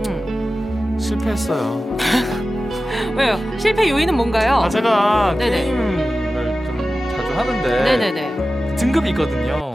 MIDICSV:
0, 0, Header, 1, 6, 480
1, 0, Start_track
1, 0, Tempo, 810811
1, 1125, Time_signature, 4, 2, 24, 8
1, 5687, End_track
2, 0, Start_track
2, 0, Title_t, "Clean electric guitar"
2, 0, Program_c, 0, 27
2, 0, Note_on_c, 0, 59, 65
2, 0, Note_on_c, 0, 71, 80
2, 145, Note_off_c, 0, 59, 0
2, 162, Note_on_c, 0, 69, 73
2, 173, Note_on_c, 0, 57, 62
2, 174, Note_off_c, 0, 71, 0
2, 859, Note_off_c, 0, 69, 0
2, 865, Note_off_c, 0, 57, 0
2, 1370, Note_on_c, 0, 68, 89
2, 1373, Note_on_c, 0, 56, 66
2, 1593, Note_off_c, 0, 56, 0
2, 1603, Note_on_c, 0, 71, 106
2, 1613, Note_off_c, 0, 68, 0
2, 1615, Note_on_c, 0, 59, 79
2, 1715, Note_off_c, 0, 71, 0
2, 1722, Note_off_c, 0, 59, 0
2, 1726, Note_on_c, 0, 69, 93
2, 1737, Note_on_c, 0, 57, 73
2, 2067, Note_off_c, 0, 57, 0
2, 2082, Note_off_c, 0, 69, 0
2, 2084, Note_on_c, 0, 68, 84
2, 2098, Note_on_c, 0, 56, 63
2, 2781, Note_off_c, 0, 68, 0
2, 2787, Note_off_c, 0, 56, 0
2, 3298, Note_on_c, 0, 71, 90
2, 3302, Note_on_c, 0, 59, 65
2, 3515, Note_off_c, 0, 71, 0
2, 3517, Note_off_c, 0, 59, 0
2, 3544, Note_on_c, 0, 63, 91
2, 3544, Note_on_c, 0, 75, 97
2, 3991, Note_off_c, 0, 63, 0
2, 4019, Note_off_c, 0, 75, 0
2, 4021, Note_on_c, 0, 61, 80
2, 4021, Note_on_c, 0, 73, 83
2, 4237, Note_off_c, 0, 61, 0
2, 4254, Note_off_c, 0, 73, 0
2, 4256, Note_on_c, 0, 59, 71
2, 4256, Note_on_c, 0, 71, 74
2, 4706, Note_off_c, 0, 71, 0
2, 4707, Note_off_c, 0, 59, 0
2, 5216, Note_on_c, 0, 68, 76
2, 5219, Note_on_c, 0, 56, 61
2, 5436, Note_off_c, 0, 56, 0
2, 5457, Note_off_c, 0, 68, 0
2, 5457, Note_on_c, 0, 71, 86
2, 5460, Note_on_c, 0, 59, 70
2, 5687, Note_off_c, 0, 59, 0
2, 5687, Note_off_c, 0, 71, 0
2, 5687, End_track
3, 0, Start_track
3, 0, Title_t, "Cello section"
3, 0, Program_c, 1, 48
3, 0, Note_on_c, 1, 57, 86
3, 621, Note_off_c, 1, 57, 0
3, 642, Note_on_c, 1, 61, 97
3, 1123, Note_off_c, 1, 61, 0
3, 1123, Note_on_c, 1, 59, 93
3, 2561, Note_on_c, 1, 61, 89
3, 2564, Note_off_c, 1, 59, 0
3, 3039, Note_on_c, 1, 63, 106
3, 3043, Note_off_c, 1, 61, 0
3, 3999, Note_on_c, 1, 66, 126
3, 4002, Note_off_c, 1, 63, 0
3, 4962, Note_off_c, 1, 66, 0
3, 4968, Note_on_c, 1, 63, 109
3, 5687, Note_off_c, 1, 63, 0
3, 5687, End_track
4, 0, Start_track
4, 0, Title_t, "Felt piano"
4, 0, Program_c, 2, 0
4, 0, Control_c, 2, 64, 127
4, 0, Note_on_c, 2, 57, 83
4, 0, Note_on_c, 2, 61, 75
4, 0, Note_on_c, 2, 66, 76
4, 0, Note_on_c, 2, 73, 94
4, 112, Note_off_c, 2, 57, 0
4, 114, Note_off_c, 2, 61, 0
4, 116, Note_off_c, 2, 66, 0
4, 118, Note_off_c, 2, 73, 0
4, 879, Note_on_c, 2, 57, 80
4, 881, Note_on_c, 2, 61, 82
4, 884, Note_on_c, 2, 66, 80
4, 889, Note_on_c, 2, 75, 98
4, 1110, Note_off_c, 2, 57, 0
4, 1111, Note_off_c, 2, 61, 0
4, 1112, Note_off_c, 2, 66, 0
4, 1115, Note_off_c, 2, 75, 0
4, 1122, Note_on_c, 2, 54, 82
4, 1124, Note_on_c, 2, 59, 75
4, 1128, Note_on_c, 2, 64, 82
4, 1131, Control_c, 2, 64, 0
4, 1132, Note_on_c, 2, 66, 97
4, 1221, Control_c, 2, 64, 127
4, 2035, Note_off_c, 2, 54, 0
4, 2036, Note_off_c, 2, 59, 0
4, 2038, Note_off_c, 2, 64, 0
4, 2040, Note_off_c, 2, 66, 0
4, 2794, Note_on_c, 2, 54, 97
4, 2798, Note_on_c, 2, 59, 79
4, 2800, Note_on_c, 2, 64, 78
4, 2806, Note_on_c, 2, 68, 103
4, 3025, Note_off_c, 2, 54, 0
4, 3029, Note_off_c, 2, 59, 0
4, 3030, Note_off_c, 2, 64, 0
4, 3033, Note_off_c, 2, 68, 0
4, 3034, Note_on_c, 2, 54, 95
4, 3039, Note_on_c, 2, 47, 74
4, 3039, Note_on_c, 2, 61, 85
4, 3042, Note_on_c, 2, 63, 88
4, 3046, Note_on_c, 2, 71, 92
4, 3052, Control_c, 2, 64, 0
4, 3146, Control_c, 2, 64, 127
4, 3738, Note_off_c, 2, 47, 0
4, 3951, Note_off_c, 2, 54, 0
4, 3954, Note_off_c, 2, 61, 0
4, 3955, Note_off_c, 2, 63, 0
4, 3958, Note_off_c, 2, 71, 0
4, 4715, Note_on_c, 2, 54, 76
4, 4719, Note_on_c, 2, 61, 64
4, 4722, Note_on_c, 2, 63, 75
4, 4727, Note_on_c, 2, 69, 91
4, 4948, Note_off_c, 2, 54, 0
4, 4950, Note_off_c, 2, 61, 0
4, 4951, Note_off_c, 2, 63, 0
4, 4954, Note_off_c, 2, 69, 0
4, 4955, Note_on_c, 2, 56, 92
4, 4959, Note_on_c, 2, 61, 76
4, 4960, Note_on_c, 2, 49, 72
4, 4962, Note_on_c, 2, 52, 75
4, 4968, Note_on_c, 2, 73, 96
4, 4973, Control_c, 2, 64, 0
4, 5066, Control_c, 2, 64, 127
4, 5658, Note_off_c, 2, 49, 0
4, 5687, Note_off_c, 2, 52, 0
4, 5687, Note_off_c, 2, 56, 0
4, 5687, Note_off_c, 2, 61, 0
4, 5687, Note_off_c, 2, 73, 0
4, 5687, End_track
5, 0, Start_track
5, 0, Title_t, "Analog synth pad"
5, 0, Program_c, 3, 89
5, 0, Note_on_c, 3, 57, 74
5, 0, Note_on_c, 3, 61, 72
5, 0, Note_on_c, 3, 66, 79
5, 1105, Note_off_c, 3, 61, 0
5, 1106, Note_off_c, 3, 57, 0
5, 1126, Note_on_c, 3, 52, 77
5, 1127, Note_on_c, 3, 80, 81
5, 1128, Note_on_c, 3, 59, 71
5, 3021, Note_off_c, 3, 66, 0
5, 3026, Note_off_c, 3, 52, 0
5, 3027, Note_off_c, 3, 59, 0
5, 3027, Note_off_c, 3, 80, 0
5, 3041, Note_on_c, 3, 51, 78
5, 3041, Note_on_c, 3, 61, 81
5, 3043, Note_on_c, 3, 59, 69
5, 4943, Note_off_c, 3, 51, 0
5, 4945, Note_off_c, 3, 59, 0
5, 4965, Note_on_c, 3, 68, 86
5, 4966, Note_on_c, 3, 49, 80
5, 4966, Note_on_c, 3, 52, 75
5, 5687, Note_off_c, 3, 49, 0
5, 5687, Note_off_c, 3, 52, 0
5, 5687, Note_off_c, 3, 61, 0
5, 5687, Note_off_c, 3, 68, 0
5, 5687, End_track
6, 0, Start_track
6, 0, Title_t, "Sub bass"
6, 0, Program_c, 4, 38
6, 0, Note_on_c, 4, 30, 103
6, 380, Note_off_c, 4, 30, 0
6, 404, Note_on_c, 4, 37, 93
6, 860, Note_off_c, 4, 37, 0
6, 1124, Note_on_c, 4, 28, 102
6, 1581, Note_off_c, 4, 28, 0
6, 1600, Note_on_c, 4, 28, 95
6, 2322, Note_on_c, 4, 35, 82
6, 2331, Note_off_c, 4, 28, 0
6, 2780, Note_off_c, 4, 35, 0
6, 3041, Note_on_c, 4, 35, 108
6, 3499, Note_off_c, 4, 35, 0
6, 3521, Note_on_c, 4, 35, 89
6, 4219, Note_off_c, 4, 35, 0
6, 4242, Note_on_c, 4, 30, 102
6, 4700, Note_off_c, 4, 30, 0
6, 4962, Note_on_c, 4, 37, 109
6, 5420, Note_off_c, 4, 37, 0
6, 5444, Note_on_c, 4, 37, 90
6, 5687, Note_off_c, 4, 37, 0
6, 5687, End_track
0, 0, End_of_file